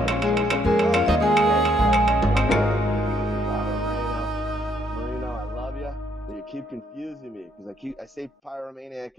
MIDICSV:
0, 0, Header, 1, 6, 480
1, 0, Start_track
1, 0, Tempo, 285987
1, 374, Time_signature, 4, 2, 24, 8
1, 14097, End_track
2, 0, Start_track
2, 0, Title_t, "Vibraphone"
2, 0, Program_c, 0, 11
2, 1093, Note_on_c, 0, 70, 81
2, 1556, Note_on_c, 0, 77, 95
2, 1587, Note_off_c, 0, 70, 0
2, 1786, Note_off_c, 0, 77, 0
2, 1786, Note_on_c, 0, 75, 91
2, 1900, Note_off_c, 0, 75, 0
2, 2055, Note_on_c, 0, 80, 96
2, 3665, Note_off_c, 0, 80, 0
2, 4213, Note_on_c, 0, 75, 75
2, 10503, Note_off_c, 0, 75, 0
2, 14097, End_track
3, 0, Start_track
3, 0, Title_t, "Grand piano"
3, 0, Program_c, 1, 0
3, 151, Note_on_c, 1, 61, 71
3, 162, Note_on_c, 1, 77, 69
3, 164, Note_on_c, 1, 73, 76
3, 341, Note_off_c, 1, 61, 0
3, 347, Note_off_c, 1, 77, 0
3, 349, Note_off_c, 1, 73, 0
3, 390, Note_on_c, 1, 56, 75
3, 392, Note_on_c, 1, 68, 77
3, 398, Note_on_c, 1, 80, 77
3, 777, Note_off_c, 1, 56, 0
3, 778, Note_off_c, 1, 68, 0
3, 781, Note_off_c, 1, 80, 0
3, 866, Note_on_c, 1, 61, 67
3, 873, Note_on_c, 1, 73, 67
3, 875, Note_on_c, 1, 77, 67
3, 1058, Note_off_c, 1, 61, 0
3, 1062, Note_off_c, 1, 73, 0
3, 1063, Note_off_c, 1, 77, 0
3, 1102, Note_on_c, 1, 56, 82
3, 1105, Note_on_c, 1, 68, 82
3, 1110, Note_on_c, 1, 80, 78
3, 1492, Note_off_c, 1, 56, 0
3, 1493, Note_off_c, 1, 68, 0
3, 1497, Note_off_c, 1, 80, 0
3, 1572, Note_on_c, 1, 61, 64
3, 1579, Note_on_c, 1, 73, 65
3, 1579, Note_on_c, 1, 77, 65
3, 1769, Note_off_c, 1, 61, 0
3, 1773, Note_off_c, 1, 73, 0
3, 1773, Note_off_c, 1, 77, 0
3, 1810, Note_on_c, 1, 61, 65
3, 1812, Note_on_c, 1, 77, 64
3, 1813, Note_on_c, 1, 73, 68
3, 2008, Note_off_c, 1, 61, 0
3, 2009, Note_off_c, 1, 73, 0
3, 2009, Note_off_c, 1, 77, 0
3, 2039, Note_on_c, 1, 56, 82
3, 2042, Note_on_c, 1, 68, 80
3, 2047, Note_on_c, 1, 80, 77
3, 2438, Note_off_c, 1, 56, 0
3, 2439, Note_off_c, 1, 68, 0
3, 2443, Note_off_c, 1, 80, 0
3, 2517, Note_on_c, 1, 61, 64
3, 2523, Note_on_c, 1, 75, 69
3, 2527, Note_on_c, 1, 73, 66
3, 2916, Note_off_c, 1, 61, 0
3, 2920, Note_off_c, 1, 75, 0
3, 2922, Note_off_c, 1, 73, 0
3, 3012, Note_on_c, 1, 56, 81
3, 3013, Note_on_c, 1, 68, 78
3, 3015, Note_on_c, 1, 80, 72
3, 3405, Note_off_c, 1, 56, 0
3, 3405, Note_off_c, 1, 68, 0
3, 3407, Note_off_c, 1, 80, 0
3, 3479, Note_on_c, 1, 61, 62
3, 3483, Note_on_c, 1, 73, 66
3, 3488, Note_on_c, 1, 75, 63
3, 3877, Note_off_c, 1, 61, 0
3, 3879, Note_off_c, 1, 73, 0
3, 3882, Note_off_c, 1, 75, 0
3, 3945, Note_on_c, 1, 60, 71
3, 3953, Note_on_c, 1, 72, 70
3, 3963, Note_on_c, 1, 75, 68
3, 4152, Note_off_c, 1, 60, 0
3, 4157, Note_off_c, 1, 72, 0
3, 4163, Note_off_c, 1, 75, 0
3, 4174, Note_on_c, 1, 56, 79
3, 4183, Note_on_c, 1, 63, 73
3, 4190, Note_on_c, 1, 65, 75
3, 4190, Note_on_c, 1, 66, 72
3, 4190, Note_on_c, 1, 68, 71
3, 4201, Note_on_c, 1, 70, 91
3, 10483, Note_off_c, 1, 56, 0
3, 10488, Note_off_c, 1, 63, 0
3, 10491, Note_off_c, 1, 65, 0
3, 10491, Note_off_c, 1, 66, 0
3, 10491, Note_off_c, 1, 68, 0
3, 10497, Note_off_c, 1, 70, 0
3, 14097, End_track
4, 0, Start_track
4, 0, Title_t, "Tenor saxophone"
4, 0, Program_c, 2, 66
4, 1090, Note_on_c, 2, 58, 66
4, 1538, Note_off_c, 2, 58, 0
4, 1578, Note_on_c, 2, 65, 78
4, 1798, Note_off_c, 2, 65, 0
4, 1819, Note_on_c, 2, 63, 80
4, 1925, Note_off_c, 2, 63, 0
4, 2034, Note_on_c, 2, 68, 87
4, 3654, Note_off_c, 2, 68, 0
4, 4213, Note_on_c, 2, 63, 70
4, 9328, Note_off_c, 2, 63, 0
4, 14097, End_track
5, 0, Start_track
5, 0, Title_t, "Upright bass"
5, 0, Program_c, 3, 32
5, 0, Note_on_c, 3, 34, 87
5, 998, Note_off_c, 3, 34, 0
5, 1084, Note_on_c, 3, 41, 91
5, 1757, Note_off_c, 3, 41, 0
5, 1806, Note_on_c, 3, 39, 86
5, 2917, Note_off_c, 3, 39, 0
5, 3002, Note_on_c, 3, 34, 87
5, 3676, Note_off_c, 3, 34, 0
5, 3734, Note_on_c, 3, 32, 82
5, 4156, Note_off_c, 3, 32, 0
5, 4207, Note_on_c, 3, 32, 81
5, 10500, Note_off_c, 3, 32, 0
5, 14097, End_track
6, 0, Start_track
6, 0, Title_t, "Drums"
6, 134, Note_on_c, 9, 65, 90
6, 135, Note_on_c, 9, 75, 59
6, 302, Note_off_c, 9, 65, 0
6, 303, Note_off_c, 9, 75, 0
6, 370, Note_on_c, 9, 65, 65
6, 538, Note_off_c, 9, 65, 0
6, 620, Note_on_c, 9, 65, 67
6, 788, Note_off_c, 9, 65, 0
6, 845, Note_on_c, 9, 65, 83
6, 845, Note_on_c, 9, 66, 54
6, 854, Note_on_c, 9, 75, 60
6, 1013, Note_off_c, 9, 65, 0
6, 1013, Note_off_c, 9, 66, 0
6, 1022, Note_off_c, 9, 75, 0
6, 1331, Note_on_c, 9, 65, 63
6, 1499, Note_off_c, 9, 65, 0
6, 1575, Note_on_c, 9, 65, 86
6, 1588, Note_on_c, 9, 75, 62
6, 1743, Note_off_c, 9, 65, 0
6, 1755, Note_off_c, 9, 75, 0
6, 1815, Note_on_c, 9, 66, 73
6, 1983, Note_off_c, 9, 66, 0
6, 2296, Note_on_c, 9, 65, 84
6, 2298, Note_on_c, 9, 75, 64
6, 2463, Note_off_c, 9, 65, 0
6, 2466, Note_off_c, 9, 75, 0
6, 2774, Note_on_c, 9, 65, 62
6, 2774, Note_on_c, 9, 66, 53
6, 2942, Note_off_c, 9, 65, 0
6, 2942, Note_off_c, 9, 66, 0
6, 3239, Note_on_c, 9, 65, 82
6, 3263, Note_on_c, 9, 75, 62
6, 3407, Note_off_c, 9, 65, 0
6, 3431, Note_off_c, 9, 75, 0
6, 3486, Note_on_c, 9, 65, 67
6, 3654, Note_off_c, 9, 65, 0
6, 3733, Note_on_c, 9, 66, 71
6, 3901, Note_off_c, 9, 66, 0
6, 3971, Note_on_c, 9, 65, 85
6, 3982, Note_on_c, 9, 75, 60
6, 4139, Note_off_c, 9, 65, 0
6, 4150, Note_off_c, 9, 75, 0
6, 4217, Note_on_c, 9, 66, 85
6, 4226, Note_on_c, 9, 75, 87
6, 4384, Note_off_c, 9, 66, 0
6, 4394, Note_off_c, 9, 75, 0
6, 14097, End_track
0, 0, End_of_file